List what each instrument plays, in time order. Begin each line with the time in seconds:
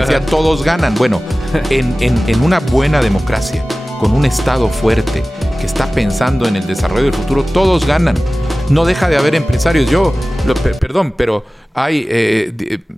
Already playing: sub bass E1, tine electric piano E3 G3 D4 F#4, string section G3 D5 F#5
0.01 snare
0.10 closed hi-hat
0.20 snare
0.28 snare, closed hi-hat
0.36 snare
0.45 kick, closed hi-hat
0.50 tine electric piano E3 G3, closed hi-hat
0.55 tine electric piano D4 G4
0.62 sub bass E1, closed hi-hat
0.79 kick, snare, closed hi-hat
0.87 snare, closed hi-hat
0.96 snare, closed hi-hat
1.13 closed hi-hat
1.27 sub bass E1, tine electric piano E3 G3, kick, closed hi-hat
1.32 tine electric piano D4 F#4
1.39 snare
1.48 closed hi-hat
1.65 snare, closed hi-hat
1.74 snare
1.82 closed hi-hat
1.87 tine electric piano E3 G3, snare, closed hi-hat
1.92 tine electric piano D4 G4
1.99 sub bass B1, closed hi-hat, swell
2.08 snare
2.16 kick, snare, closed hi-hat
2.25 snare
2.33 sub bass B1, snare, closed hi-hat
2.42 kick, snare, closed hi-hat
2.51 closed hi-hat
2.59 closed hi-hat
2.64 sub bass A1, tine electric piano C3 A3, string section B3 C6, kick, closed hi-hat, crash
2.68 tine electric piano B3 F#4, vibraphone F#5, closed hi-hat
2.76 snare
2.85 closed hi-hat
2.93 snare
3.01 snare, closed hi-hat
3.11 snare
3.19 kick, closed hi-hat
3.24 tine electric piano C3 A3, closed hi-hat
3.29 tine electric piano B3 A4
3.36 sub bass A1, vibraphone E5, closed hi-hat
3.53 kick, closed hi-hat
3.70 snare, closed hi-hat
3.87 vibraphone A5, closed hi-hat
4.01 sub bass A1, tine electric piano C3 A3, kick, closed hi-hat
4.06 tine electric piano B3 F#4
4.14 snare
4.22 vibraphone F#5, closed hi-hat
4.39 vibraphone E5, snare, closed hi-hat
4.48 snare
4.56 vibraphone E5, closed hi-hat
4.61 tine electric piano C3 A3, snare, closed hi-hat
4.66 tine electric piano B3 A4
4.73 sub bass E1, vibraphone D5, closed hi-hat
4.82 snare
4.90 sub bass A1, vibraphone C5, kick, snare, closed hi-hat
4.99 snare, closed hi-hat
5.07 vibraphone D5, snare, closed hi-hat
5.16 kick, snare
5.24 string section G3 D5, closed hi-hat
5.33 snare
5.38 sub bass E1, tine electric piano E3 G3, kick, closed hi-hat
5.42 tine electric piano D4 F#4, vibraphone E5
5.50 snare
5.59 closed hi-hat
5.68 snare
5.75 snare, closed hi-hat
5.85 snare
5.93 kick, closed hi-hat
5.98 tine electric piano E3 G3, closed hi-hat
6.03 tine electric piano D4 G4
6.10 sub bass E1, vibraphone F#5, closed hi-hat
6.27 kick, closed hi-hat
6.44 snare, closed hi-hat
6.61 closed hi-hat
6.75 sub bass E1, tine electric piano E3 G3, kick, closed hi-hat
6.80 tine electric piano D4 F#4
6.87 snare
6.96 closed hi-hat
7.13 snare, closed hi-hat
7.22 snare
7.30 closed hi-hat
7.35 tine electric piano E3 G3, snare, closed hi-hat
7.40 tine electric piano D4 G4
7.47 closed hi-hat
7.56 snare
7.65 sub bass B1, kick, closed hi-hat
7.73 snare, closed hi-hat
7.81 vibraphone B4, snare, closed hi-hat
7.90 kick, snare
7.99 closed hi-hat
8.08 closed hi-hat
8.12 sub bass A1, tine electric piano C3 A3, string section A3 F#4 C6, vibraphone C5, kick, closed hi-hat
8.17 tine electric piano B2 F#4
8.25 snare
8.32 closed hi-hat
8.42 snare
8.50 snare, closed hi-hat
8.59 snare
8.67 kick, closed hi-hat
8.72 tine electric piano C3 A3, closed hi-hat
8.77 tine electric piano B3 A4
8.85 sub bass A1, vibraphone E5, closed hi-hat
9.01 kick, closed hi-hat
9.19 vibraphone D5, snare, closed hi-hat
9.36 closed hi-hat
9.50 sub bass A1, tine electric piano C3 A3, vibraphone C5, kick, closed hi-hat
9.55 tine electric piano B2 F#4
9.62 snare
9.70 closed hi-hat
9.87 vibraphone C5, snare, closed hi-hat
9.96 snare
10.04 vibraphone B4, closed hi-hat
10.10 tine electric piano C3 A3, snare, closed hi-hat
10.15 tine electric piano B3 A4
10.22 sub bass E1, vibraphone A4, closed hi-hat
10.30 snare
10.38 sub bass A1, vibraphone C5, kick, snare, closed hi-hat
10.48 snare, closed hi-hat
10.55 vibraphone D5, snare, closed hi-hat
10.65 kick, snare
10.73 string section G3 D5 F#5, closed hi-hat